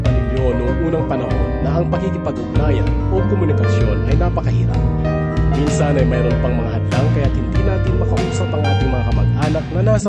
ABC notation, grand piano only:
X:1
M:4/4
L:1/16
Q:1/4=96
K:Gm
V:1 name="Grand piano"
[Ge]3 [Ec] [Ec]3 [Ge] [Gd]4 [Ec]3 z | [DB]4 [Fc]3 [Fd]8- [Fd] | [Ge]3 [Af] [Ge]3 [Fd] [Ec]4 [Ec]3 z | [Fd]4 [Bf]3 [Bg]8- [Bg] |]
V:2 name="Grand piano"
z6 [G,CE]8- [G,CE]2 | z6 [A,B,F]6 z2 [G,B,E]2 | z16 | z2 [A,B,F]2 z12 |]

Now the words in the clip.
ba ninyo noong unang panahon na ang pakikipag-ugnayan o komunikasyon ay napakahirap? Minsan ay mayroon pang mga hadlang kaya't hindi natin makausap ang ating mga kamag-anak na nasa